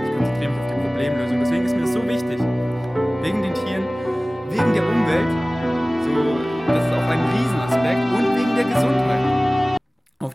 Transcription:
0.00 0.16 D2 soft
0.00 0.24 A2 soft
0.00 0.19 A3 medium
0.00 0.23 A3 soft
0.00 0.16 C4 medium
0.00 0.18 F#4 medium
0.00 0.20 F#4 soft
0.00 0.20 A4 medium
0.00 0.19 D5 medium
0.19 2.36 B1 soft
0.19 4.00 B3 medium
0.19 4.54 F#4 medium
0.19 4.58 B4 medium
0.19 2.95 D5 soft
0.19 4.54 D5 medium
0.75 1.63 F#2 soft
1.30 2.18 B3 soft
1.84 2.73 F#4 soft
2.39 4.54 B1 soft
2.95 3.83 F#2 soft
2.95 4.54 C4 medium
2.95 4.54 A4 medium
3.51 4.37 B4 soft
4.05 4.59 F#4 soft
4.58 6.63 A1 medium
4.58 8.70 B3 medium
4.58 6.64 E4 medium
4.58 5.14 F#4 medium
4.58 6.63 A4 medium
4.58 6.63 B4 medium
4.58 9.77 E5 medium
5.10 5.94 E2 medium
5.10 5.63 E4 medium
5.63 6.46 B3 medium
5.63 6.17 F#4 medium
6.15 6.70 G4 medium
6.15 6.67 A4 medium
6.67 8.70 B1 medium
6.67 9.77 G3 medium
6.67 7.73 F#4 medium
6.67 7.68 G4 medium
6.67 7.67 D5 medium
7.18 8.01 B2 medium
7.69 8.53 B3 soft
7.69 8.22 E4 medium
7.69 8.71 G4 medium
7.69 8.70 E5 loud
8.21 8.73 D4 medium
8.21 8.74 G4 medium
8.72 9.77 C2 medium
8.72 9.77 F#4 medium
8.72 9.77 G4 medium
8.72 9.77 D5 loud
8.76 9.77 C4 medium
9.24 9.77 G2 medium

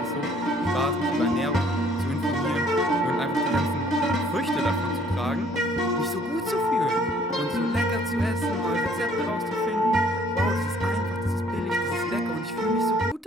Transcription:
0.00 2.33 A#2 medium
0.00 0.60 F3 medium
0.00 1.18 A#3 medium
0.20 0.45 A#3 medium
0.20 tabla tin medium
0.42 0.66 D4 medium
0.42 tabla na medium
0.61 2.92 F3 medium
0.65 0.77 F4 medium
0.65 tabla tin medium
0.65 tabla ge medium
0.78 1.00 F4 medium
1.01 1.11 D4 medium
1.09 1.57 F4 medium
1.09 tabla te medium
1.18 1.77 A#3 medium
1.18 tabla te medium
1.32 tabla ke medium
1.43 tabla te medium
1.55 2.17 A#3 medium
1.55 tabla na loud
1.55 tabla ge medium
1.77 3.50 A#3 medium
1.77 1.98 A#4 soft
1.99 2.20 A#4 soft
1.99 tabla tin medium
1.99 tabla ge medium
2.23 2.33 D4 medium
2.33 6.39 A#2 medium
2.33 2.43 F4 medium
2.44 2.55 C5 medium
2.44 tabla na medium
2.55 2.66 A#4 medium
2.66 2.78 A4 loud
2.66 tabla na medium
2.77 2.89 F4 medium
2.88 4.65 F3 medium
2.88 2.99 D4 medium
2.88 tabla tin medium
3.10 3.32 A#4 soft
3.10 tabla na medium
3.32 3.45 D4 loud
3.32 tabla te medium
3.43 3.56 C4 medium
3.43 tabla na medium
3.50 4.08 A#3 medium
3.54 3.66 A#3 medium
3.54 tabla na loud
3.54 tabla ge medium
3.80 3.99 A#4 soft
3.88 4.01 D4 medium
3.88 tabla te medium
3.98 4.11 C4 medium
3.98 tabla na medium
4.08 5.23 A#3 medium
4.08 tabla na medium
4.08 tabla ge medium
4.13 4.22 A#3 medium
4.44 4.57 D4 medium
4.44 tabla te medium
4.55 4.68 C4 medium
4.55 tabla na medium
4.65 6.95 F3 medium
4.65 5.30 A#3 medium
4.65 tabla na medium
4.65 tabla ge medium
4.91 5.10 A#4 soft
5.10 5.32 A#4 soft
5.10 tabla tin medium
5.10 tabla ge medium
5.23 5.81 A#3 medium
5.34 5.54 A#4 soft
5.54 5.78 A#4 loud
5.54 tabla te medium
5.66 tabla te medium
5.77 6.18 F4 medium
5.77 tabla ke medium
5.81 7.54 A#3 medium
5.87 tabla te soft
5.98 6.20 A#4 soft
5.98 tabla tin medium
6.23 6.42 A#4 soft
6.39 8.69 A#2 medium
6.39 tabla tin medium
6.46 6.88 A4 medium
6.64 tabla na medium
6.87 7.09 A4 loud
6.87 tabla te medium
6.95 9.25 F3 medium
6.95 tabla te medium
7.09 7.30 A#4 soft
7.09 tabla ke medium
7.19 tabla te soft
7.30 7.61 C5 medium
7.30 tabla te medium
7.42 tabla te medium
7.53 8.11 A#3 medium
7.53 7.61 A#4 soft
7.53 tabla ke medium
7.61 7.76 A#4 medium
7.61 tabla te medium
7.75 7.96 A#4 medium
7.75 tabla na medium
7.75 tabla ge medium
7.98 8.18 A#4 soft
8.11 9.84 A#3 medium
8.19 8.40 A#4 soft
8.19 tabla tin medium
8.19 tabla ge medium
8.42 8.49 D4 medium
8.50 8.64 F4 medium
8.50 8.52 A4 soft
8.63 8.74 A4 medium
8.63 tabla te medium
8.69 10.97 A#2 medium
8.74 8.85 A#4 medium
8.74 tabla te medium
8.86 8.97 C5 medium
8.86 tabla ke medium
8.96 9.08 A#4 medium
8.96 tabla te medium
9.07 9.19 A4 medium
9.07 tabla tin medium
9.18 9.28 D4 medium
9.26 11.53 F3 medium
9.51 9.92 A4 medium
9.51 tabla tin medium
9.73 tabla na medium
9.84 10.41 A#3 medium
9.93 10.36 A#4 medium
9.93 tabla na medium
9.93 tabla ge medium
10.17 tabla te medium
10.37 10.80 C5 medium
10.37 tabla na medium
10.37 tabla ge medium
10.41 12.11 A#3 medium
10.60 10.79 A#4 soft
10.60 tabla te medium
10.80 11.03 A#4 medium
10.80 tabla na loud
10.80 tabla ge medium
10.98 13.12 A#2 medium
11.04 11.25 A#4 soft
11.25 tabla tin medium
11.25 tabla ge medium
11.48 11.69 A#4 soft
11.48 tabla na medium
11.53 13.12 F3 medium
11.58 tabla ke medium
11.70 11.91 A#4 medium
11.70 tabla na medium
11.91 12.32 F4 medium
12.11 12.68 A#3 medium
12.11 tabla tin medium
12.36 12.56 A#4 soft
12.57 12.99 A4 medium
12.57 tabla tin medium
12.68 13.12 A#3 medium
12.79 tabla na medium
12.99 13.12 A#4 medium
12.99 tabla na medium
12.99 tabla ge medium

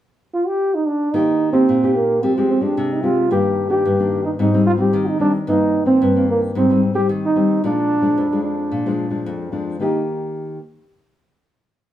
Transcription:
0.34 0.49 F4 medium
0.47 0.76 G4 loud
0.75 0.89 D#4 medium
0.87 1.16 D4 medium
1.14 1.66 D#3 medium
1.14 1.50 A#3 medium
1.14 1.52 D#4 loud
1.14 1.51 D#4 medium
1.14 1.51 G4 medium
1.53 1.77 A#3 medium
1.53 1.96 C4 loud
1.53 1.77 D#4 medium
1.53 1.77 G4 medium
1.69 2.20 A#2 medium
1.83 2.21 A#3 medium
1.83 2.21 D#4 medium
1.83 2.21 G4 medium
1.95 2.25 A#3 medium
2.23 2.74 F3 medium
2.23 2.31 G#3 medium
2.23 2.31 C4 medium
2.23 2.49 C4 medium
2.23 2.31 G4 medium
2.37 2.60 G#3 medium
2.37 2.60 C4 medium
2.37 2.60 G4 medium
2.49 2.64 C4 medium
2.61 2.98 G#3 medium
2.61 2.99 C4 medium
2.61 2.94 D4 medium
2.61 2.99 G4 medium
2.77 3.28 C3 medium
2.92 3.05 D#4 medium
3.03 3.26 G#3 medium
3.03 3.26 C4 medium
3.03 3.31 F4 medium
3.03 3.26 G4 medium
3.31 3.82 G2 medium
3.31 3.67 D#3 medium
3.31 3.67 A#3 medium
3.31 3.68 D4 medium
3.31 3.69 G4 loud
3.69 3.93 D#3 soft
3.69 3.93 A#3 medium
3.69 3.93 D4 medium
3.69 4.21 G4 medium
3.85 4.37 G2 medium
3.99 4.37 D#3 medium
3.99 4.38 A#3 medium
3.99 4.38 D4 medium
4.25 4.31 D#4 medium
4.39 4.91 G#2 medium
4.39 4.48 G3 soft
4.39 4.49 C4 medium
4.39 4.49 D#4 medium
4.39 4.65 D#4 medium
4.54 4.76 G3 medium
4.54 4.76 C4 medium
4.54 4.76 D#4 medium
4.66 4.72 F4 loud
4.77 5.15 G3 medium
4.77 5.15 C4 medium
4.77 5.15 D#4 medium
4.77 5.10 G4 medium
4.93 5.45 D#3 medium
5.09 5.20 D#4 medium
5.19 5.36 G3 medium
5.19 5.36 C4 medium
5.19 5.33 D4 medium
5.19 5.36 D#4 medium
5.47 5.99 G2 medium
5.47 5.84 D#3 medium
5.47 5.84 A#3 medium
5.47 5.84 C4 medium
5.47 5.86 D#4 medium
5.85 6.09 D#3 medium
5.85 6.10 A#3 medium
5.85 6.10 C4 medium
5.85 6.25 C4 medium
6.02 6.53 G2 medium
6.16 6.54 D#3 medium
6.16 6.54 A#3 medium
6.16 6.54 C4 medium
6.29 6.41 A#3 medium
6.55 7.07 G#2 medium
6.55 6.64 G3 medium
6.55 6.64 C4 medium
6.55 6.82 C4 medium
6.55 6.64 D#4 medium
6.70 6.92 G3 medium
6.70 6.92 C4 medium
6.70 6.93 D#4 medium
6.94 7.31 G3 soft
6.94 7.31 C4 medium
6.94 7.32 D#4 medium
6.94 7.08 G4 medium
7.09 7.61 D#3 medium
7.25 7.62 D#4 medium
7.36 7.59 G3 medium
7.36 7.59 C4 medium
7.36 7.59 D#4 medium
7.64 8.15 A#2 medium
7.64 8.00 F3 medium
7.64 8.00 G#3 medium
7.64 8.00 D4 medium
7.64 8.42 D4 loud
8.02 8.26 F3 medium
8.02 8.26 G#3 medium
8.02 8.26 D4 medium
8.18 8.69 F2 medium
8.32 8.82 F3 medium
8.32 8.82 G#3 medium
8.32 8.82 D4 medium
8.44 9.22 D4 medium
8.71 9.23 A#2 medium
8.86 9.09 F3 medium
8.86 9.09 G#3 medium
8.86 9.09 D4 medium
9.10 9.48 F3 medium
9.10 9.48 G#3 soft
9.10 9.48 D4 medium
9.26 9.78 F2 medium
9.52 9.75 F3 medium
9.52 9.76 G#3 medium
9.52 9.76 D4 medium
9.80 10.58 D#3 medium
9.80 10.58 A#3 medium
9.80 10.06 D#4 medium
9.80 10.58 D#4 medium
9.80 10.58 G4 medium

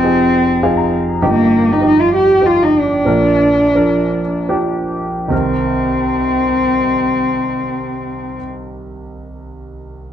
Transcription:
0.00 1.18 F1 soft
0.00 1.18 F2 soft
0.00 0.03 F3 medium
0.00 0.39 F3 medium
0.00 0.90 C4 medium
0.00 0.04 D#4 medium
0.00 0.04 G#4 medium
0.04 0.40 D#4 soft
0.04 0.40 G#4 medium
0.63 1.21 F3 medium
0.63 1.21 D#4 medium
0.63 1.22 G#4 medium
0.63 0.77 F5 medium
0.77 1.19 A#5 soft
1.22 3.03 G1 soft
1.22 3.03 G2 soft
1.22 1.70 F3 medium
1.22 1.70 D#4 medium
1.22 1.70 G4 medium
1.28 1.74 A#3 medium
1.72 1.85 D#4 medium
1.81 2.18 F3 soft
1.81 2.18 D#4 soft
1.81 2.18 G4 soft
1.86 2.02 D#4 medium
2.01 2.14 F4 medium
2.15 2.47 G4 medium
2.42 3.04 F3 medium
2.42 3.07 D#4 soft
2.42 3.06 G4 medium
2.46 2.65 F4 medium
2.63 2.81 D#4 medium
2.80 4.52 D4 medium
3.05 5.27 A#1 soft
3.05 5.27 A#2 soft
3.05 3.60 F3 medium
3.05 3.61 D4 medium
3.05 3.61 A#4 medium
3.75 4.19 F3 soft
3.75 4.19 D4 soft
3.75 4.19 A#4 medium
4.49 5.32 F3 medium
4.49 5.32 D4 soft
4.49 5.32 G4 medium
5.28 8.36 C2 medium
5.28 8.34 D#3 medium
5.28 8.36 C4 soft
5.28 8.38 A#4 medium
5.35 8.41 C4 medium

